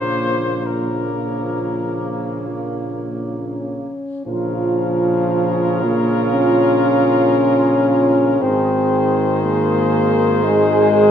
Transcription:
0.00 3.91 A#1 soft
0.00 0.66 C#3 soft
0.00 0.64 F3 soft
0.00 0.64 A#3 medium
0.00 0.68 C5 medium
0.65 3.88 C#3 soft
0.65 2.49 F3 medium
0.65 3.87 A#3 soft
0.65 3.09 A#4 medium
2.48 2.92 A#3 soft
3.09 4.24 C#4 medium
4.25 8.37 A#1 medium
4.25 8.43 C#3 medium
4.25 5.85 F3 loud
4.25 8.36 F4 medium
4.25 8.44 A#4 medium
5.83 6.34 A#3 loud
6.33 8.42 C#4 medium
8.41 11.11 G#1 medium
8.41 11.11 D#3 medium
8.41 9.42 C4 loud
8.41 11.11 G#4 medium
8.41 11.11 C5 medium
9.43 10.45 A#3 loud
10.44 11.11 G#3 loud

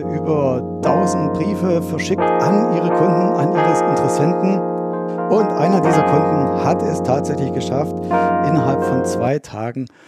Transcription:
0.00 0.14 F#2 loud
0.00 0.15 F3 loud
0.00 0.15 A#3 loud
0.00 0.16 D#4 medium
0.00 0.16 G#4 loud
0.00 2.21 A#4 medium
0.00 2.21 D#5 medium
0.82 2.02 F#2 medium
0.82 2.02 F3 medium
0.82 2.03 A#3 medium
0.82 2.03 D#4 medium
0.82 2.04 F4 medium
2.18 2.79 F3 loud
2.18 2.79 A#3 medium
2.18 2.80 D#4 medium
2.22 2.81 G#4 loud
2.89 3.47 F3 medium
2.89 3.47 A#3 medium
2.89 3.48 D#4 medium
2.89 3.49 F4 medium
3.55 4.35 F3 loud
3.55 4.35 A#3 medium
3.55 4.36 D#4 medium
3.55 4.37 G#4 loud
4.93 5.16 F4 medium
4.93 5.16 C5 medium
5.18 5.37 F4 medium
5.18 5.37 A#4 medium
5.39 5.62 D#4 medium
5.39 5.62 G#4 medium
5.64 6.07 C4 medium
5.64 6.06 F4 medium
5.83 7.42 F#2 loud
5.83 7.42 F3 loud
5.83 7.43 A#3 loud
5.83 7.43 D#4 medium
5.83 5.92 F#4 loud
5.93 7.47 G#4 loud
8.10 9.27 F#2 medium
8.10 9.27 A#3 medium
8.10 8.57 D#4 medium
8.10 9.27 F4 medium
8.14 8.57 A#4 loud
8.57 8.80 D#4 medium
8.57 8.80 G#4 medium
8.82 9.25 F#4 medium
8.82 9.24 C5 medium

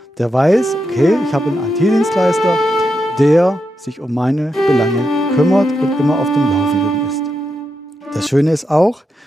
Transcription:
0.51 0.86 G4 medium
0.87 1.02 F4 medium
1.00 1.36 D4 medium
1.37 1.52 D4 medium
1.51 1.91 F4 medium
1.89 2.04 G4 medium
2.03 3.53 A4 medium
4.56 4.92 G4 loud
4.91 5.01 F4 medium
5.02 5.31 D4 medium
5.29 5.78 C4 medium
5.78 5.93 C4 medium
5.92 7.55 D4 medium
8.06 8.27 D4 medium

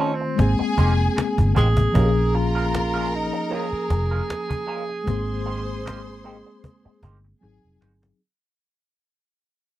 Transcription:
0.00 0.33 D#3 medium
0.00 0.34 A3 medium
0.00 0.11 C4 medium
0.00 0.35 C4 medium
0.00 0.16 C#4 medium
0.00 0.11 D#4 medium
0.00 0.40 F4 medium
0.00 0.11 A4 medium
0.00 0.11 C5 medium
0.00 cajon slap soft
0.14 0.53 C4 medium
0.21 muted clean electric guitar stroke soft
0.21 cajon slap soft
0.36 0.55 G#1 loud
0.36 1.90 G#3 medium
0.36 1.91 A#3 medium
0.36 1.92 C4 medium
0.36 1.53 G#4 loud
0.36 1.53 G#5 loud
0.36 muted clean electric guitar stroke soft
0.36 cajon bass medium
0.36 cajon slap medium
0.42 1.93 G#4 medium
0.59 muted clean electric guitar stroke soft
0.59 muted fingered electric bass stroke soft
0.78 1.07 F1 medium
0.78 0.92 A#3 medium
0.78 0.92 D#4 medium
0.78 0.92 G4 medium
0.78 0.92 C5 medium
0.78 cajon bass medium
0.98 muted clean electric guitar stroke soft
1.16 muted clean electric guitar stroke soft
1.16 cajon slap loud
1.38 1.52 G1 medium
1.38 cajon bass medium
1.38 cajon slap soft
1.55 1.86 A1 medium
1.55 1.66 A#3 medium
1.55 1.67 D#4 medium
1.55 1.67 G4 medium
1.55 2.37 G#4 loud
1.55 1.67 C5 medium
1.55 cajon bass medium
1.77 muted clean electric guitar stroke soft
1.77 cajon bass loud
1.92 3.29 A#1 loud
1.92 5.02 F3 medium
1.92 2.09 G#3 medium
1.92 5.03 A#3 medium
1.92 2.09 C#4 medium
1.92 5.04 C#4 medium
1.92 2.09 F4 medium
1.92 4.64 A#4 medium
1.92 2.09 A#4 medium
1.92 4.64 A#5 loud
1.92 cajon bass loud
1.98 2.04 G4 medium
2.05 5.08 G#4 medium
2.34 3.17 F4 medium
2.34 muted clean electric guitar stroke soft
2.34 cajon slap soft
2.55 2.65 G#3 soft
2.55 2.65 C#4 medium
2.55 2.65 F4 medium
2.55 2.64 A#4 medium
2.73 muted clean electric guitar stroke soft
2.73 cajon slap loud
2.94 3.07 G#3 medium
2.94 3.06 C#4 medium
2.94 3.06 F4 medium
2.94 3.06 A#4 medium
2.94 cajon slap soft
3.12 3.56 D#4 medium
3.12 muted clean electric guitar stroke soft
3.12 cajon slap soft
3.33 muted clean electric guitar stroke soft
3.33 cajon slap soft
3.50 3.65 G#3 medium
3.50 3.65 C#4 medium
3.50 3.65 F4 medium
3.50 7.43 G#4 loud
3.50 3.65 A#4 medium
3.50 cajon slap soft
3.73 muted fingered electric bass stroke soft
3.73 cajon slap soft
3.90 4.20 F1 medium
3.90 muted clean electric guitar stroke soft
3.90 cajon bass medium
4.11 4.21 G#3 soft
4.11 4.21 C#4 medium
4.11 4.21 F4 medium
4.11 4.20 A#4 medium
4.11 cajon slap soft
4.30 cajon slap loud
4.50 muted clean electric guitar stroke soft
4.50 cajon bass medium
4.67 4.82 G#3 medium
4.67 4.82 C#4 medium
4.67 4.82 F4 medium
4.67 4.82 A#4 medium
4.67 cajon slap soft
4.89 muted clean electric guitar stroke soft
4.89 cajon slap soft
5.04 6.41 G#1 loud
5.04 7.36 G#3 medium
5.04 7.37 A#3 medium
5.04 6.98 C5 medium
5.04 6.98 C6 loud
5.04 cajon bass loud
5.08 7.38 C4 medium
5.08 7.39 G#4 medium
5.46 5.60 A#3 medium
5.46 5.60 D#4 medium
5.46 5.60 G4 medium
5.46 5.61 C5 medium
5.86 5.99 A#3 medium
5.86 5.99 D#4 medium
5.86 6.00 G4 medium
5.86 6.00 C5 medium
5.86 cajon slap loud
6.07 muted clean electric guitar stroke soft
6.07 cajon slap soft
6.24 6.35 A#3 medium
6.24 6.35 D#4 medium
6.24 6.36 G4 medium
6.24 6.36 C5 medium
6.24 cajon slap soft
6.46 muted clean electric guitar stroke soft
6.46 cajon slap soft
6.63 muted clean electric guitar stroke soft
6.63 cajon bass medium
6.63 cajon slap soft
6.85 muted clean electric guitar stroke soft
6.85 muted fingered electric bass stroke soft
7.03 7.32 G1 medium
7.03 7.17 A#3 medium
7.03 7.17 D#4 medium
7.03 7.17 G4 medium
7.03 7.17 C5 medium
7.03 cajon bass medium
7.24 muted clean electric guitar stroke soft
7.41 7.58 G#1 loud
7.41 8.19 F#3 medium
7.41 8.20 C4 medium
7.41 8.20 D#4 medium
7.41 7.79 G#4 medium
7.41 8.20 G#4 medium
7.41 7.79 G#5 medium
7.41 muted clean electric guitar stroke soft
7.64 7.77 F1 medium
7.81 8.10 G1 medium
7.81 7.92 G#3 medium
7.81 7.92 D#4 medium
7.81 7.92 F#4 medium
7.81 7.92 C5 soft
7.81 cajon slap medium
8.02 muted clean electric guitar stroke soft
8.02 cajon slap medium

